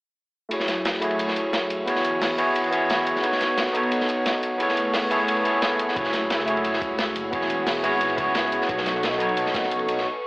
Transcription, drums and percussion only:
0.51 closed hi-hat, ride
0.60 snare
0.68 snare, closed hi-hat, ride
0.85 snare, closed hi-hat, ride
0.93 snare
1.02 closed hi-hat, ride
1.11 ride
1.19 closed hi-hat, ride
1.28 snare
1.36 closed hi-hat, ride
1.53 snare, closed hi-hat, ride
1.70 closed hi-hat, ride
1.87 closed hi-hat, ride
1.96 snare
2.04 closed hi-hat, ride
2.22 snare, closed hi-hat, open hi-hat
2.38 closed hi-hat, ride
2.56 closed hi-hat, ride
2.64 ride
2.72 closed hi-hat, ride
2.90 snare, closed hi-hat, ride
3.07 closed hi-hat, ride
3.16 snare
3.23 closed hi-hat, ride
3.32 snare
3.41 snare, closed hi-hat, ride
3.58 snare, closed hi-hat, ride
3.67 snare
3.75 closed hi-hat, ride
3.83 ride
3.92 closed hi-hat, ride
4.00 snare
4.09 closed hi-hat, ride
4.26 snare, closed hi-hat, ride
4.43 closed hi-hat, ride
4.60 closed hi-hat, ride
4.69 snare
4.77 closed hi-hat, ride
4.93 snare, closed hi-hat, open hi-hat
5.11 closed hi-hat, ride
5.28 closed hi-hat, ride
5.37 ride
5.45 closed hi-hat, ride
5.62 snare, closed hi-hat, ride
5.79 closed hi-hat, ride
5.88 snare
5.96 kick, closed hi-hat, ride
6.04 snare
6.13 snare, closed hi-hat, ride
6.30 snare, closed hi-hat, ride
6.39 snare
6.48 closed hi-hat, ride
6.57 ride
6.64 closed hi-hat, ride
6.73 snare
6.81 kick, closed hi-hat, ride
6.98 snare, closed hi-hat, ride
7.16 closed hi-hat, ride
7.33 kick, closed hi-hat, ride
7.41 snare
7.50 closed hi-hat, ride
7.67 snare, closed hi-hat, open hi-hat
7.84 closed hi-hat, ride
8.01 closed hi-hat, ride
8.10 ride
8.18 kick, closed hi-hat, ride
8.35 snare, closed hi-hat, ride
8.52 closed hi-hat, ride
8.61 snare
8.69 kick, closed hi-hat, ride
8.78 snare
8.86 snare, closed hi-hat, ride
9.03 snare, closed hi-hat, ride
9.12 snare
9.20 closed hi-hat, ride
9.29 ride
9.37 closed hi-hat, ride
9.46 snare
9.54 kick, snare, closed hi-hat, ride
9.63 snare
9.71 closed hi-hat, ride
9.79 ride
9.88 closed hi-hat, ride
9.97 snare

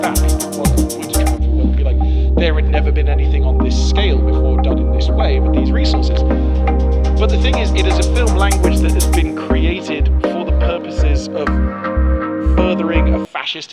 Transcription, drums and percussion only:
0.03 cabasa, low woodblock
0.16 cabasa
0.29 cabasa
0.40 cabasa
0.52 cabasa
0.65 mid tom, cabasa, low woodblock
0.77 cabasa
0.90 cabasa
1.03 cabasa
1.14 cabasa
1.26 cabasa, low woodblock
2.00 low woodblock
2.74 low woodblock
3.97 low woodblock
4.58 low woodblock
5.20 low woodblock
5.32 cabasa
5.44 cabasa
5.57 cabasa
5.69 cabasa
5.81 cabasa
5.94 cabasa, low woodblock
6.06 cabasa
6.18 cabasa
6.31 cabasa
6.43 cabasa
6.55 cabasa
6.67 cabasa, low woodblock
6.80 cabasa
6.92 cabasa
7.04 cabasa
7.17 cabasa
7.29 cabasa
7.41 cabasa
7.53 cabasa
7.67 cabasa
7.78 cabasa
7.90 cabasa, low woodblock
8.02 cabasa
8.15 cabasa
8.27 cabasa
8.39 cabasa
8.51 cabasa, low woodblock
8.63 cabasa
8.77 cabasa
8.89 cabasa
9.00 cabasa
9.13 cabasa, low woodblock

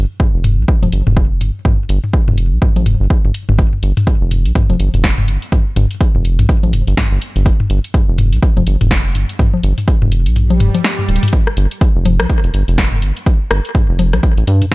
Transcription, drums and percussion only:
0.20 kick, high tom
0.44 closed hi-hat, high tom
0.68 kick
0.83 closed hi-hat, high tom, low conga
0.93 closed hi-hat
1.07 high tom
1.17 kick
1.41 closed hi-hat, high tom
1.65 kick, high tom
1.89 closed hi-hat
2.04 high tom
2.13 kick
2.28 high tom
2.38 closed hi-hat
2.62 kick, high tom
2.76 closed hi-hat, low conga
2.86 closed hi-hat, high tom
3.10 kick
3.25 high tom
3.34 closed hi-hat
3.49 high tom
3.59 kick, closed hi-hat
3.73 high tom
3.83 closed hi-hat
3.97 closed hi-hat, high tom
4.07 kick, closed hi-hat
4.31 closed hi-hat, high tom
4.46 closed hi-hat
4.55 kick, closed hi-hat, high tom
4.70 closed hi-hat, low conga
4.80 closed hi-hat
4.94 closed hi-hat, high tom
5.04 kick, snare, closed hi-hat
5.18 high tom
5.28 closed hi-hat
5.42 closed hi-hat
5.52 kick, closed hi-hat, high tom
5.76 closed hi-hat, high tom
5.91 closed hi-hat
6.01 kick, closed hi-hat
6.15 high tom
6.25 closed hi-hat
6.39 closed hi-hat, high tom
6.49 kick, closed hi-hat
6.63 closed hi-hat, low conga
6.73 closed hi-hat, high tom
6.87 closed hi-hat
6.97 kick, snare, closed hi-hat, high tom
7.22 closed hi-hat
7.36 closed hi-hat, high tom
7.46 kick, closed hi-hat
7.60 high tom
7.70 closed hi-hat
7.84 closed hi-hat
7.94 kick, closed hi-hat, high tom
8.18 closed hi-hat, high tom
8.33 closed hi-hat
8.43 kick, closed hi-hat
8.57 closed hi-hat, high tom, low conga
8.67 closed hi-hat
8.81 closed hi-hat, high tom
8.91 kick, snare, closed hi-hat
9.15 closed hi-hat, high tom
9.29 closed hi-hat
9.39 kick, closed hi-hat, high tom
9.54 low conga
9.63 closed hi-hat
9.78 closed hi-hat, high tom
9.88 kick, closed hi-hat
10.02 high tom
10.12 closed hi-hat
10.26 closed hi-hat
10.36 closed hi-hat, high tom
10.50 closed hi-hat, low conga
10.60 closed hi-hat, high tom
10.75 closed hi-hat, low conga
10.84 snare, closed hi-hat
10.99 high tom
11.09 closed hi-hat
11.16 closed hi-hat
11.23 closed hi-hat, high tom
11.28 closed hi-hat
11.33 kick
11.47 cross-stick
11.57 closed hi-hat
11.71 closed hi-hat
11.81 kick, closed hi-hat
12.05 closed hi-hat, high tom, low conga
12.20 cross-stick, closed hi-hat, low conga
12.30 kick, closed hi-hat
12.44 closed hi-hat
12.54 closed hi-hat
12.68 closed hi-hat
12.78 kick, cross-stick, snare, closed hi-hat
12.92 high tom
13.02 closed hi-hat
13.17 closed hi-hat
13.26 kick, closed hi-hat
13.51 cross-stick, closed hi-hat
13.65 closed hi-hat
13.75 kick, closed hi-hat, high tom
13.99 closed hi-hat, low conga
14.13 cross-stick, closed hi-hat, low conga
14.23 kick, closed hi-hat
14.38 closed hi-hat
14.47 closed hi-hat
14.62 closed hi-hat, high tom

